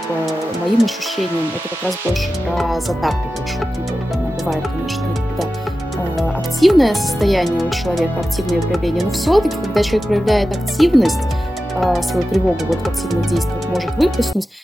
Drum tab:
HH |x-xxx-x---------|x-x-x-x-x-xx-xx-|x-xxx-x-x-xx-xx-|x-x-x-x-x-xx-xx-|
SD |----------------|----r-------r---|----r-------r---|----r-------r---|
T2 |------o---------|------o---------|------o---------|------o---------|
BD |----------------|o---o---o---o---|o---o---o---o---|o---o---o---o---|

HH |x-xxx-x-x-xx-xx-|x-x-x-x-x-xx-xx-|x-xxx-x-x-xx-xx-|
SD |----r-------r---|----r-------r---|----r-------r---|
T2 |------o---------|------o---------|------o---------|
BD |o---o---o---o---|o---o---o---o---|o---o---o---o---|